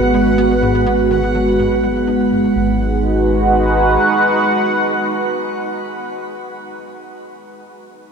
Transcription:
0.00 2.54 G#1 medium
0.00 2.54 G#3 medium
0.00 2.56 B3 medium
0.00 2.56 F#4 medium
0.00 2.56 B4 medium
0.00 2.56 F#5 medium
0.00 2.57 F#5 medium
0.14 0.30 G#3 medium
0.38 0.55 B3 medium
0.62 0.85 G#2 medium
0.86 0.96 B3 medium
1.11 1.21 D#3 medium
1.35 1.45 F#3 medium
1.59 1.69 G#2 loud
1.83 2.06 G#3 medium
2.07 2.24 D#4 medium
2.32 2.48 G#2 medium
2.55 3.97 G#1 medium
2.55 2.78 G#2 medium
2.55 6.03 G#3 medium
2.63 6.10 D#4 medium
2.70 6.18 F#4 medium
2.77 6.25 B4 medium
2.85 6.33 F#5 medium

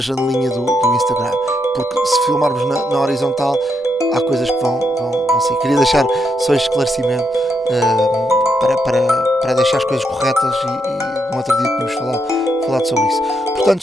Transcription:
0.17 2.07 G4 soft
0.17 0.65 G5 medium
0.34 0.60 B4 soft
0.51 0.77 D5 soft
0.67 0.93 B4 soft
0.67 0.84 A5 medium
0.83 1.09 D5 soft
0.83 1.45 B5 medium
1.00 1.26 B4 soft
1.16 1.41 D5 soft
1.32 1.58 B4 soft
1.48 1.73 D5 soft
1.48 1.94 D6 medium
1.64 1.89 B4 soft
1.80 2.05 D5 soft
1.96 2.11 B4 soft
1.96 2.12 C6 medium
2.12 2.26 B4 medium
2.12 2.73 B5 medium
2.27 2.53 B4 soft
2.44 2.69 D5 soft
2.60 2.85 B4 soft
2.76 3.01 D5 soft
2.76 3.98 G5 medium
2.91 3.16 B4 soft
3.07 3.32 D5 soft
3.22 3.48 B4 soft
3.38 3.63 D5 soft
3.54 3.79 B4 soft
3.70 3.95 D5 soft
3.85 4.01 B4 soft
4.00 5.88 E4 medium
4.00 4.32 E5 medium
4.16 4.42 B4 soft
4.33 4.59 E5 soft
4.49 4.74 B4 soft
4.49 4.65 F#5 medium
4.65 4.91 E5 soft
4.65 5.26 G5 medium
4.81 5.07 B4 soft
4.97 5.22 E5 soft
5.13 5.38 B4 soft
5.29 5.54 E5 soft
5.29 5.75 B5 medium
5.45 5.70 B4 soft
5.60 5.86 E5 soft
5.77 5.92 B4 soft
5.77 5.93 A5 medium
5.93 7.78 G4 medium
5.93 6.54 G5 medium
6.09 6.34 B4 soft
6.25 6.50 E5 soft
6.40 6.65 B4 soft
6.56 6.86 E5 medium
6.72 6.97 B4 soft
6.87 7.12 E5 soft
7.03 7.28 B4 soft
7.19 7.44 E5 medium
7.34 7.60 B4 soft
7.50 7.76 E5 medium
7.67 7.82 B4 soft
7.82 9.69 A4 medium
7.82 8.28 A5 medium
7.98 8.24 C5 soft
8.14 8.39 E5 soft
8.30 8.55 C5 soft
8.30 8.46 B5 medium
8.46 8.71 E5 medium
8.46 9.07 C6 loud
8.62 8.87 C5 soft
8.77 9.03 E5 medium
8.93 9.19 C5 soft
9.09 9.35 E5 medium
9.09 9.55 E6 medium
9.25 9.51 C5 soft
9.42 9.67 E5 medium
9.57 9.73 C5 soft
9.57 9.74 D6 medium
9.73 11.61 A4 medium
9.73 10.19 C#6 medium
9.89 10.14 C#5 soft
10.05 10.30 G5 medium
10.20 10.46 C#5 soft
10.20 10.37 D6 medium
10.36 10.62 G5 medium
10.36 10.98 E6 medium
10.53 10.78 C#5 soft
10.68 10.94 G5 medium
10.84 11.10 C#5 medium
11.00 11.26 G5 medium
11.00 11.47 F#6 loud
11.16 11.42 C#5 soft
11.32 11.58 G5 medium
11.49 11.65 C#5 medium
11.49 11.66 E6 medium
11.65 12.28 D4 medium
11.65 12.12 E5 medium
11.81 12.07 A4 soft
11.97 12.13 F#5 soft
12.13 12.30 A4 soft
12.13 12.30 F#5 medium
12.29 12.94 E4 medium
12.29 12.93 G5 medium
12.47 12.73 B4 soft
12.63 12.89 E5 soft
12.80 12.96 B4 soft
12.96 13.61 D4 medium
12.96 13.45 A5 medium
13.13 13.40 A4 soft
13.30 13.46 F#5 soft
13.46 13.63 A4 soft
13.46 13.64 F#5 medium
13.57 13.71 G4 soft
13.57 13.71 B4 soft
13.57 13.71 D5 soft
13.63 13.71 G5 medium

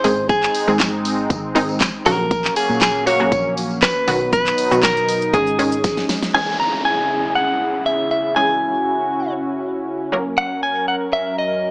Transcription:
0.00 0.55 D#3 medium
0.00 0.29 C5 medium
0.04 0.48 G#1 medium
0.04 0.55 G#3 medium
0.04 2.04 G#3 medium
0.04 2.04 C4 medium
0.04 0.55 C4 medium
0.04 2.04 D#4 medium
0.04 0.55 G#4 medium
0.04 open hi-hat medium
0.04 tambourine medium
0.29 0.76 G#4 medium
0.29 kick loud
0.29 closed hi-hat medium
0.29 tambourine soft
0.43 clap medium
0.43 tambourine soft
0.54 open hi-hat medium
0.54 tambourine medium
0.68 1.32 G#2 medium
0.68 1.08 D#3 medium
0.68 1.08 G#3 medium
0.68 1.08 C4 medium
0.68 1.09 G#4 medium
0.68 tambourine soft
0.80 kick loud
0.80 snare loud
0.80 clap loud
0.80 closed hi-hat medium
0.80 tambourine medium
1.05 open hi-hat medium
1.05 tambourine medium
1.30 1.82 G#1 loud
1.30 kick loud
1.30 closed hi-hat medium
1.30 tambourine soft
1.55 1.91 D#3 medium
1.55 1.91 G#3 medium
1.55 1.91 C4 medium
1.55 1.91 D#4 loud
1.55 open hi-hat medium
1.55 tambourine soft
1.69 tambourine soft
1.81 kick loud
1.81 snare medium
1.81 clap loud
1.81 closed hi-hat medium
1.81 tambourine medium
2.06 2.49 A#1 loud
2.06 2.87 C#3 medium
2.06 2.87 F#3 medium
2.06 4.06 F#3 medium
2.06 2.87 A#3 medium
2.06 4.06 A#3 medium
2.06 4.06 C#4 medium
2.06 2.87 F#4 medium
2.06 2.56 A#4 medium
2.06 open hi-hat medium
2.06 tambourine medium
2.31 kick loud
2.31 closed hi-hat medium
2.31 tambourine soft
2.44 clap medium
2.44 tambourine soft
2.56 2.80 G#4 medium
2.56 open hi-hat medium
2.56 tambourine medium
2.69 3.33 A#2 loud
2.69 tambourine soft
2.81 3.06 G#4 loud
2.81 kick loud
2.81 snare loud
2.81 clap loud
2.81 closed hi-hat medium
2.81 tambourine medium
3.06 3.13 A#3 medium
3.06 3.13 F#4 medium
3.06 3.54 C#5 loud
3.06 open hi-hat medium
3.06 tambourine medium
3.20 3.67 C#3 medium
3.20 3.67 F#3 medium
3.20 3.67 A#3 medium
3.20 3.67 F#4 medium
3.32 3.84 A#1 loud
3.32 kick loud
3.32 closed hi-hat medium
3.32 tambourine soft
3.57 open hi-hat medium
3.57 tambourine medium
3.71 tambourine soft
3.82 4.32 B4 loud
3.82 kick loud
3.82 snare medium
3.82 clap loud
3.82 closed hi-hat medium
3.82 tambourine medium
4.07 4.51 B1 loud
4.07 4.58 D#3 medium
4.07 4.58 F#3 medium
4.07 5.33 F#3 medium
4.07 4.58 B3 medium
4.07 5.33 B3 medium
4.07 6.32 D#4 medium
4.07 4.58 F#4 medium
4.07 open hi-hat medium
4.07 tambourine medium
4.33 4.83 B4 loud
4.33 kick loud
4.33 closed hi-hat medium
4.33 tambourine soft
4.33 shaker medium
4.46 clap medium
4.46 tambourine soft
4.46 shaker medium
4.58 open hi-hat medium
4.58 tambourine medium
4.58 shaker medium
4.71 5.35 B2 medium
4.71 5.12 D#3 medium
4.71 5.12 F#3 medium
4.71 5.12 B3 medium
4.71 5.12 F#4 medium
4.71 tambourine soft
4.71 shaker medium
4.83 5.35 A#4 loud
4.83 kick loud
4.83 snare medium
4.83 clap loud
4.83 closed hi-hat medium
4.83 tambourine medium
4.83 shaker medium
4.97 tambourine soft
4.97 shaker soft
5.09 open hi-hat medium
5.09 tambourine medium
5.09 shaker medium
5.22 shaker medium
5.33 6.03 G#1 loud
5.33 5.54 D#3 medium
5.33 5.54 G#3 medium
5.33 6.34 G#3 medium
5.33 6.33 C#4 medium
5.33 5.54 C#4 medium
5.33 6.05 G#4 medium
5.33 5.54 G#4 medium
5.33 kick loud
5.33 closed hi-hat medium
5.33 tambourine soft
5.33 shaker medium
5.47 shaker soft
5.59 5.95 D#3 medium
5.59 5.95 G#3 medium
5.59 5.95 C#4 medium
5.59 5.95 G#4 medium
5.59 open hi-hat medium
5.59 tambourine soft
5.59 shaker soft
5.72 shaker medium
5.84 kick loud
5.84 snare medium
5.84 closed hi-hat medium
5.84 tambourine medium
5.84 shaker medium
5.97 snare medium
5.97 shaker medium
6.09 snare medium
6.09 open hi-hat medium
6.09 tambourine medium
6.09 shaker medium
6.23 snare medium
6.23 shaker medium
6.34 10.09 C#3 medium
6.34 8.32 E3 medium
6.34 8.32 G#3 medium
6.34 11.71 C#4 medium
6.34 8.32 C#4 medium
6.34 10.09 E4 medium
6.34 8.34 G#4 medium
6.34 8.33 G#4 medium
6.34 6.59 G#5 medium
6.34 downlifter medium
6.60 6.85 A#5 medium
6.85 7.35 G#5 medium
7.35 7.86 F#5 medium
7.86 8.10 E5 medium
8.11 8.36 E5 medium
8.36 10.09 E3 medium
8.36 10.09 G#3 medium
8.36 10.09 C#4 medium
8.36 10.11 F#4 medium
8.36 10.10 G#4 medium
8.36 9.33 G#5 medium
10.12 11.71 F#2 medium
10.12 11.71 F#3 medium
10.12 11.71 A#3 medium
10.12 11.71 C#4 medium
10.12 11.71 A#4 medium
10.38 10.63 F#5 loud
10.63 10.88 G#5 loud
10.88 10.95 F#5 medium
11.13 11.38 E5 medium
11.38 11.71 D#5 medium

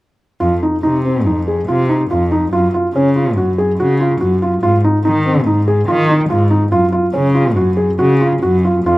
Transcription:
0.40 0.58 F2 medium
0.40 0.53 F4 medium
0.63 0.75 D#4 soft
0.83 1.28 C3 medium
0.83 0.96 D#4 medium
1.05 1.17 C4 soft
1.26 1.60 F2 medium
1.26 1.39 D#4 soft
1.48 1.60 G#4 soft
1.68 2.01 C3 medium
1.68 1.81 F4 medium
1.89 2.02 D#4 soft
2.11 2.44 F2 medium
2.11 2.23 F4 medium
2.32 2.44 D#4 medium
2.52 2.69 F#2 medium
2.52 2.65 F4 medium
2.74 2.87 F4 medium
2.94 3.38 C#3 medium
2.94 3.08 C#4 medium
3.16 3.28 F4 soft
3.37 3.70 F#2 medium
3.37 3.50 F#4 medium
3.58 3.71 G#4 medium
3.79 4.12 C#3 medium
3.79 3.92 F#4 medium
4.00 4.13 F4 soft
4.21 4.54 F#2 medium
4.21 4.33 F#4 medium
4.42 4.55 F4 medium
4.62 4.79 G#2 medium
4.62 4.75 F4 medium
4.84 4.97 D#4 medium
5.05 5.48 D#3 medium
5.05 5.17 D#4 medium
5.26 5.38 C4 medium
5.47 5.79 G#2 medium
5.47 5.59 D#4 medium
5.68 5.80 G#4 medium
5.88 6.21 D#3 medium
5.88 6.00 F4 medium
6.10 6.22 D#4 soft
6.30 6.63 G#2 medium
6.30 6.42 F4 medium
6.51 6.63 D#4 medium
6.72 6.88 F#2 medium
6.72 6.84 F4 medium
6.92 7.05 F4 medium
7.13 7.58 C#3 medium
7.13 7.26 C#4 medium
7.35 7.47 F4 medium
7.56 7.90 F#2 medium
7.56 7.69 F#4 medium
7.77 7.90 G#4 medium
7.99 8.33 C#3 medium
7.99 8.11 F#4 medium
8.21 8.33 F4 soft
8.42 8.77 F#2 medium
8.42 8.55 F#4 medium
8.65 8.77 F4 medium
8.85 8.98 F2 medium
8.85 8.98 F4 medium

